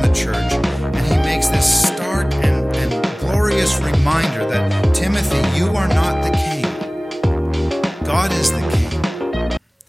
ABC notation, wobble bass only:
X:1
M:4/4
L:1/16
Q:"Swing 16ths" 1/4=100
K:Cphr
V:1 name="Wobble bass" clef=bass
B,,,3 B,,, D,,2 B,,,2 B,,,4 z2 D,,2 | C,,3 z2 C,,6 C,, z2 G,,2 | D,,3 D,, F,,2 D,,2 D,,2 z6 | E,,3 z2 E,,6 E,, z2 B,,,2 |]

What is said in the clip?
the church, and he makes this stark and, and glorious reminder that Timothy, you are not the king, God is the king.